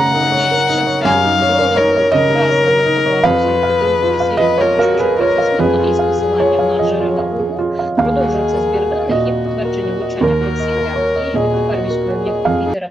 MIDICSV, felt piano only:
0, 0, Header, 1, 2, 480
1, 0, Start_track
1, 0, Key_signature, -6, "minor"
1, 0, Tempo, 731707
1, 695, Time_signature, 6, 3, 24, 8
1, 2129, Tempo, 771208
1, 3089, Tempo, 801068
1, 5009, Tempo, 745342
1, 8066, End_track
2, 0, Start_track
2, 0, Title_t, "Felt piano"
2, 0, Program_c, 0, 0
2, 0, Control_c, 0, 64, 127
2, 0, Note_on_c, 0, 42, 74
2, 0, Note_on_c, 0, 49, 62
2, 0, Note_on_c, 0, 63, 56
2, 0, Note_on_c, 0, 70, 57
2, 0, Note_on_c, 0, 73, 62
2, 0, Note_on_c, 0, 82, 114
2, 92, Note_off_c, 0, 63, 0
2, 92, Note_on_c, 0, 63, 59
2, 165, Note_off_c, 0, 49, 0
2, 210, Note_off_c, 0, 73, 0
2, 210, Note_on_c, 0, 73, 63
2, 288, Note_off_c, 0, 63, 0
2, 337, Note_off_c, 0, 70, 0
2, 337, Note_on_c, 0, 70, 62
2, 407, Note_off_c, 0, 73, 0
2, 454, Note_on_c, 0, 63, 69
2, 530, Note_off_c, 0, 70, 0
2, 570, Note_on_c, 0, 73, 65
2, 647, Note_off_c, 0, 63, 0
2, 663, Note_off_c, 0, 82, 0
2, 668, Note_off_c, 0, 42, 0
2, 688, Note_on_c, 0, 42, 80
2, 691, Note_on_c, 0, 80, 108
2, 708, Control_c, 0, 64, 0
2, 763, Note_off_c, 0, 73, 0
2, 804, Control_c, 0, 64, 127
2, 815, Note_on_c, 0, 63, 65
2, 932, Note_on_c, 0, 73, 70
2, 1002, Note_off_c, 0, 63, 0
2, 1042, Note_on_c, 0, 70, 61
2, 1119, Note_off_c, 0, 73, 0
2, 1137, Note_off_c, 0, 80, 0
2, 1155, Note_on_c, 0, 73, 99
2, 1170, Note_on_c, 0, 63, 60
2, 1233, Note_off_c, 0, 70, 0
2, 1279, Note_off_c, 0, 73, 0
2, 1289, Note_on_c, 0, 73, 69
2, 1357, Note_off_c, 0, 63, 0
2, 1388, Note_on_c, 0, 75, 110
2, 1404, Note_on_c, 0, 49, 66
2, 1477, Note_off_c, 0, 73, 0
2, 1515, Note_on_c, 0, 63, 62
2, 1595, Note_off_c, 0, 49, 0
2, 1640, Note_on_c, 0, 73, 65
2, 1711, Note_off_c, 0, 63, 0
2, 1757, Note_on_c, 0, 70, 62
2, 1834, Note_off_c, 0, 73, 0
2, 1878, Note_on_c, 0, 63, 68
2, 1955, Note_off_c, 0, 70, 0
2, 2007, Note_on_c, 0, 73, 67
2, 2077, Note_off_c, 0, 63, 0
2, 2096, Note_off_c, 0, 75, 0
2, 2099, Note_off_c, 0, 42, 0
2, 2122, Note_on_c, 0, 77, 114
2, 2129, Note_off_c, 0, 73, 0
2, 2131, Note_on_c, 0, 41, 79
2, 2142, Control_c, 0, 64, 0
2, 2250, Note_on_c, 0, 65, 63
2, 2258, Control_c, 0, 64, 127
2, 2361, Note_off_c, 0, 77, 0
2, 2370, Note_on_c, 0, 77, 67
2, 2437, Note_off_c, 0, 65, 0
2, 2485, Note_on_c, 0, 68, 56
2, 2557, Note_off_c, 0, 77, 0
2, 2611, Note_on_c, 0, 65, 57
2, 2676, Note_off_c, 0, 68, 0
2, 2725, Note_on_c, 0, 77, 63
2, 2800, Note_off_c, 0, 65, 0
2, 2831, Note_on_c, 0, 75, 103
2, 2849, Note_on_c, 0, 53, 59
2, 2918, Note_off_c, 0, 77, 0
2, 2951, Note_off_c, 0, 75, 0
2, 2959, Note_on_c, 0, 73, 88
2, 2961, Note_on_c, 0, 65, 57
2, 3042, Note_off_c, 0, 53, 0
2, 3077, Note_off_c, 0, 73, 0
2, 3088, Note_on_c, 0, 70, 89
2, 3092, Note_on_c, 0, 77, 60
2, 3158, Note_off_c, 0, 65, 0
2, 3199, Note_off_c, 0, 70, 0
2, 3206, Note_on_c, 0, 68, 53
2, 3216, Note_on_c, 0, 71, 82
2, 3282, Note_off_c, 0, 77, 0
2, 3324, Note_off_c, 0, 71, 0
2, 3329, Note_on_c, 0, 65, 58
2, 3342, Note_on_c, 0, 73, 84
2, 3400, Note_off_c, 0, 68, 0
2, 3446, Note_on_c, 0, 77, 60
2, 3523, Note_off_c, 0, 65, 0
2, 3549, Note_off_c, 0, 41, 0
2, 3562, Note_off_c, 0, 73, 0
2, 3571, Note_on_c, 0, 41, 70
2, 3572, Note_on_c, 0, 71, 86
2, 3584, Control_c, 0, 64, 0
2, 3644, Note_off_c, 0, 77, 0
2, 3681, Control_c, 0, 64, 127
2, 3689, Note_on_c, 0, 65, 54
2, 3810, Note_on_c, 0, 77, 57
2, 3885, Note_off_c, 0, 65, 0
2, 3927, Note_on_c, 0, 68, 53
2, 4006, Note_off_c, 0, 77, 0
2, 4033, Note_off_c, 0, 71, 0
2, 4052, Note_on_c, 0, 65, 50
2, 4055, Note_on_c, 0, 73, 78
2, 4124, Note_off_c, 0, 68, 0
2, 4167, Note_on_c, 0, 77, 55
2, 4247, Note_off_c, 0, 65, 0
2, 4279, Note_off_c, 0, 73, 0
2, 4288, Note_on_c, 0, 75, 69
2, 4297, Note_on_c, 0, 53, 51
2, 4364, Note_off_c, 0, 77, 0
2, 4416, Note_on_c, 0, 65, 50
2, 4489, Note_off_c, 0, 53, 0
2, 4526, Note_on_c, 0, 77, 51
2, 4608, Note_off_c, 0, 65, 0
2, 4649, Note_on_c, 0, 68, 50
2, 4723, Note_off_c, 0, 77, 0
2, 4765, Note_on_c, 0, 65, 55
2, 4844, Note_off_c, 0, 68, 0
2, 4888, Note_on_c, 0, 77, 56
2, 4959, Note_off_c, 0, 65, 0
2, 4982, Note_off_c, 0, 75, 0
2, 4985, Note_off_c, 0, 41, 0
2, 4997, Note_off_c, 0, 77, 0
2, 4998, Note_on_c, 0, 39, 55
2, 5006, Note_on_c, 0, 77, 80
2, 5022, Control_c, 0, 64, 0
2, 5117, Note_on_c, 0, 66, 46
2, 5130, Control_c, 0, 64, 127
2, 5234, Note_on_c, 0, 75, 49
2, 5318, Note_off_c, 0, 66, 0
2, 5356, Note_on_c, 0, 70, 42
2, 5435, Note_off_c, 0, 75, 0
2, 5487, Note_on_c, 0, 66, 43
2, 5554, Note_off_c, 0, 70, 0
2, 5600, Note_on_c, 0, 75, 46
2, 5678, Note_off_c, 0, 66, 0
2, 5700, Note_off_c, 0, 77, 0
2, 5717, Note_on_c, 0, 46, 46
2, 5720, Note_off_c, 0, 75, 0
2, 5729, Note_on_c, 0, 75, 80
2, 5824, Note_on_c, 0, 66, 44
2, 5912, Note_off_c, 0, 46, 0
2, 5943, Note_off_c, 0, 75, 0
2, 5953, Note_on_c, 0, 75, 48
2, 6025, Note_off_c, 0, 66, 0
2, 6075, Note_on_c, 0, 70, 46
2, 6150, Note_off_c, 0, 75, 0
2, 6196, Note_on_c, 0, 66, 46
2, 6271, Note_off_c, 0, 70, 0
2, 6313, Note_on_c, 0, 75, 45
2, 6392, Note_off_c, 0, 66, 0
2, 6412, Note_off_c, 0, 39, 0
2, 6435, Note_on_c, 0, 39, 59
2, 6451, Note_on_c, 0, 70, 73
2, 6458, Control_c, 0, 64, 0
2, 6511, Note_off_c, 0, 75, 0
2, 6549, Control_c, 0, 64, 127
2, 6563, Note_on_c, 0, 66, 44
2, 6686, Note_on_c, 0, 75, 45
2, 6759, Note_off_c, 0, 66, 0
2, 6799, Note_off_c, 0, 70, 0
2, 6808, Note_on_c, 0, 70, 43
2, 6882, Note_off_c, 0, 75, 0
2, 6919, Note_on_c, 0, 73, 70
2, 6929, Note_on_c, 0, 66, 41
2, 7004, Note_off_c, 0, 70, 0
2, 7045, Note_on_c, 0, 75, 47
2, 7124, Note_off_c, 0, 66, 0
2, 7150, Note_off_c, 0, 73, 0
2, 7164, Note_on_c, 0, 46, 44
2, 7167, Note_off_c, 0, 75, 0
2, 7177, Note_on_c, 0, 75, 68
2, 7283, Note_on_c, 0, 66, 46
2, 7361, Note_off_c, 0, 46, 0
2, 7395, Note_off_c, 0, 75, 0
2, 7404, Note_on_c, 0, 75, 47
2, 7480, Note_off_c, 0, 66, 0
2, 7526, Note_on_c, 0, 70, 44
2, 7600, Note_off_c, 0, 75, 0
2, 7645, Note_on_c, 0, 66, 49
2, 7721, Note_off_c, 0, 70, 0
2, 7763, Note_on_c, 0, 75, 49
2, 7839, Note_off_c, 0, 66, 0
2, 7861, Note_off_c, 0, 39, 0
2, 7881, Note_on_c, 0, 77, 83
2, 7886, Note_off_c, 0, 75, 0
2, 7891, Note_on_c, 0, 41, 58
2, 7902, Control_c, 0, 64, 0
2, 8014, Control_c, 0, 64, 127
2, 8014, Note_on_c, 0, 63, 45
2, 8066, Note_off_c, 0, 41, 0
2, 8066, Note_off_c, 0, 63, 0
2, 8066, Note_off_c, 0, 77, 0
2, 8066, End_track
0, 0, End_of_file